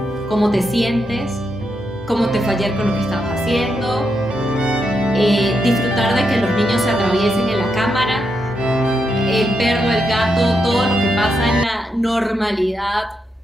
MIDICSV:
0, 0, Header, 1, 5, 480
1, 0, Start_track
1, 0, Key_signature, 0, "major"
1, 0, Tempo, 1086957
1, 952, Time_signature, 3, 2, 24, 8
1, 1903, Tempo, 1065719
1, 5202, End_track
2, 0, Start_track
2, 0, Title_t, "Violin"
2, 0, Program_c, 0, 40
2, 0, Note_on_c, 0, 71, 50
2, 228, Note_on_c, 0, 72, 56
2, 234, Note_off_c, 0, 71, 0
2, 469, Note_on_c, 0, 74, 61
2, 476, Note_off_c, 0, 72, 0
2, 712, Note_off_c, 0, 74, 0
2, 716, Note_on_c, 0, 71, 51
2, 950, Note_off_c, 0, 71, 0
2, 952, Note_on_c, 0, 72, 79
2, 1063, Note_off_c, 0, 72, 0
2, 1073, Note_on_c, 0, 76, 70
2, 1109, Note_off_c, 0, 76, 0
2, 1191, Note_on_c, 0, 74, 78
2, 1423, Note_off_c, 0, 74, 0
2, 1426, Note_on_c, 0, 76, 81
2, 1547, Note_on_c, 0, 74, 74
2, 1554, Note_off_c, 0, 76, 0
2, 1665, Note_on_c, 0, 72, 75
2, 1671, Note_off_c, 0, 74, 0
2, 1899, Note_on_c, 0, 74, 75
2, 1906, Note_off_c, 0, 72, 0
2, 2021, Note_off_c, 0, 74, 0
2, 2024, Note_on_c, 0, 78, 85
2, 2139, Note_off_c, 0, 78, 0
2, 2142, Note_on_c, 0, 76, 75
2, 2387, Note_on_c, 0, 77, 87
2, 2393, Note_off_c, 0, 76, 0
2, 2624, Note_on_c, 0, 79, 79
2, 2631, Note_off_c, 0, 77, 0
2, 2743, Note_on_c, 0, 76, 77
2, 2750, Note_off_c, 0, 79, 0
2, 2860, Note_off_c, 0, 76, 0
2, 2863, Note_on_c, 0, 74, 98
2, 3685, Note_off_c, 0, 74, 0
2, 3821, Note_on_c, 0, 76, 95
2, 3934, Note_off_c, 0, 76, 0
2, 3945, Note_on_c, 0, 79, 80
2, 4061, Note_off_c, 0, 79, 0
2, 4063, Note_on_c, 0, 77, 91
2, 4306, Note_on_c, 0, 79, 92
2, 4313, Note_off_c, 0, 77, 0
2, 4540, Note_on_c, 0, 76, 88
2, 4547, Note_off_c, 0, 79, 0
2, 4665, Note_on_c, 0, 79, 88
2, 4672, Note_off_c, 0, 76, 0
2, 4783, Note_on_c, 0, 77, 103
2, 4790, Note_off_c, 0, 79, 0
2, 5019, Note_on_c, 0, 79, 89
2, 5026, Note_off_c, 0, 77, 0
2, 5138, Note_on_c, 0, 83, 99
2, 5145, Note_off_c, 0, 79, 0
2, 5202, Note_off_c, 0, 83, 0
2, 5202, End_track
3, 0, Start_track
3, 0, Title_t, "Flute"
3, 0, Program_c, 1, 73
3, 0, Note_on_c, 1, 67, 66
3, 467, Note_off_c, 1, 67, 0
3, 1425, Note_on_c, 1, 67, 58
3, 1900, Note_on_c, 1, 69, 71
3, 1906, Note_off_c, 1, 67, 0
3, 2374, Note_off_c, 1, 69, 0
3, 2377, Note_on_c, 1, 74, 74
3, 2850, Note_off_c, 1, 74, 0
3, 2860, Note_on_c, 1, 71, 63
3, 3100, Note_on_c, 1, 67, 64
3, 3107, Note_off_c, 1, 71, 0
3, 3337, Note_off_c, 1, 67, 0
3, 3340, Note_on_c, 1, 71, 67
3, 3577, Note_on_c, 1, 69, 66
3, 3584, Note_off_c, 1, 71, 0
3, 3820, Note_off_c, 1, 69, 0
3, 3823, Note_on_c, 1, 67, 67
3, 4302, Note_on_c, 1, 76, 70
3, 4309, Note_off_c, 1, 67, 0
3, 4657, Note_off_c, 1, 76, 0
3, 4782, Note_on_c, 1, 74, 83
3, 5202, Note_off_c, 1, 74, 0
3, 5202, End_track
4, 0, Start_track
4, 0, Title_t, "Pipe organ"
4, 0, Program_c, 2, 19
4, 0, Note_on_c, 2, 48, 40
4, 0, Note_on_c, 2, 67, 39
4, 211, Note_off_c, 2, 48, 0
4, 231, Note_on_c, 2, 47, 41
4, 454, Note_off_c, 2, 47, 0
4, 472, Note_on_c, 2, 43, 42
4, 695, Note_off_c, 2, 43, 0
4, 716, Note_on_c, 2, 45, 42
4, 934, Note_off_c, 2, 67, 0
4, 935, Note_on_c, 2, 60, 48
4, 937, Note_off_c, 2, 45, 0
4, 941, Note_on_c, 2, 64, 46
4, 946, Note_on_c, 2, 67, 46
4, 954, Note_on_c, 2, 48, 52
4, 1173, Note_off_c, 2, 48, 0
4, 1191, Note_on_c, 2, 43, 51
4, 1411, Note_off_c, 2, 43, 0
4, 1430, Note_on_c, 2, 40, 53
4, 1649, Note_off_c, 2, 40, 0
4, 1665, Note_on_c, 2, 45, 47
4, 1875, Note_off_c, 2, 60, 0
4, 1879, Note_off_c, 2, 64, 0
4, 1881, Note_off_c, 2, 67, 0
4, 1881, Note_on_c, 2, 57, 47
4, 1884, Note_off_c, 2, 45, 0
4, 1888, Note_on_c, 2, 62, 44
4, 1893, Note_on_c, 2, 66, 49
4, 1901, Note_on_c, 2, 48, 52
4, 2124, Note_off_c, 2, 48, 0
4, 2143, Note_on_c, 2, 36, 52
4, 2356, Note_off_c, 2, 57, 0
4, 2360, Note_off_c, 2, 62, 0
4, 2363, Note_off_c, 2, 66, 0
4, 2365, Note_off_c, 2, 36, 0
4, 2372, Note_on_c, 2, 65, 50
4, 2378, Note_on_c, 2, 67, 49
4, 2384, Note_on_c, 2, 47, 52
4, 2605, Note_off_c, 2, 47, 0
4, 2625, Note_on_c, 2, 43, 53
4, 2846, Note_off_c, 2, 43, 0
4, 2865, Note_on_c, 2, 45, 50
4, 3086, Note_off_c, 2, 45, 0
4, 3105, Note_on_c, 2, 43, 52
4, 3325, Note_off_c, 2, 43, 0
4, 3345, Note_on_c, 2, 45, 55
4, 3565, Note_off_c, 2, 45, 0
4, 3584, Note_on_c, 2, 47, 51
4, 3799, Note_off_c, 2, 65, 0
4, 3802, Note_off_c, 2, 67, 0
4, 3806, Note_off_c, 2, 47, 0
4, 3810, Note_on_c, 2, 64, 49
4, 3819, Note_on_c, 2, 67, 52
4, 3824, Note_on_c, 2, 48, 61
4, 4046, Note_off_c, 2, 48, 0
4, 4065, Note_on_c, 2, 43, 58
4, 4286, Note_off_c, 2, 43, 0
4, 4307, Note_on_c, 2, 40, 58
4, 4527, Note_off_c, 2, 40, 0
4, 4541, Note_on_c, 2, 41, 60
4, 4759, Note_off_c, 2, 64, 0
4, 4761, Note_on_c, 2, 59, 55
4, 4763, Note_off_c, 2, 41, 0
4, 4763, Note_off_c, 2, 67, 0
4, 4768, Note_on_c, 2, 62, 55
4, 4775, Note_on_c, 2, 67, 54
4, 4780, Note_on_c, 2, 43, 61
4, 5002, Note_off_c, 2, 43, 0
4, 5022, Note_on_c, 2, 38, 58
4, 5202, Note_off_c, 2, 38, 0
4, 5202, Note_off_c, 2, 59, 0
4, 5202, Note_off_c, 2, 62, 0
4, 5202, Note_off_c, 2, 67, 0
4, 5202, End_track
5, 0, Start_track
5, 0, Title_t, "Cello"
5, 0, Program_c, 3, 42
5, 0, Note_on_c, 3, 48, 56
5, 210, Note_off_c, 3, 48, 0
5, 228, Note_on_c, 3, 47, 54
5, 453, Note_off_c, 3, 47, 0
5, 471, Note_on_c, 3, 43, 52
5, 695, Note_off_c, 3, 43, 0
5, 713, Note_on_c, 3, 45, 53
5, 936, Note_off_c, 3, 45, 0
5, 952, Note_on_c, 3, 48, 66
5, 1173, Note_off_c, 3, 48, 0
5, 1189, Note_on_c, 3, 43, 58
5, 1422, Note_off_c, 3, 43, 0
5, 1429, Note_on_c, 3, 40, 67
5, 1661, Note_off_c, 3, 40, 0
5, 1665, Note_on_c, 3, 45, 63
5, 1903, Note_on_c, 3, 48, 65
5, 1909, Note_off_c, 3, 45, 0
5, 2141, Note_off_c, 3, 48, 0
5, 2143, Note_on_c, 3, 36, 66
5, 2381, Note_on_c, 3, 47, 62
5, 2388, Note_off_c, 3, 36, 0
5, 2618, Note_off_c, 3, 47, 0
5, 2621, Note_on_c, 3, 43, 64
5, 2857, Note_off_c, 3, 43, 0
5, 2861, Note_on_c, 3, 45, 70
5, 3097, Note_off_c, 3, 45, 0
5, 3100, Note_on_c, 3, 43, 67
5, 3336, Note_off_c, 3, 43, 0
5, 3338, Note_on_c, 3, 45, 64
5, 3575, Note_off_c, 3, 45, 0
5, 3581, Note_on_c, 3, 47, 64
5, 3817, Note_off_c, 3, 47, 0
5, 3820, Note_on_c, 3, 48, 72
5, 4057, Note_off_c, 3, 48, 0
5, 4061, Note_on_c, 3, 43, 61
5, 4296, Note_off_c, 3, 43, 0
5, 4299, Note_on_c, 3, 40, 76
5, 4536, Note_off_c, 3, 40, 0
5, 4540, Note_on_c, 3, 41, 74
5, 4775, Note_off_c, 3, 41, 0
5, 4777, Note_on_c, 3, 43, 71
5, 5014, Note_off_c, 3, 43, 0
5, 5017, Note_on_c, 3, 38, 70
5, 5202, Note_off_c, 3, 38, 0
5, 5202, End_track
0, 0, End_of_file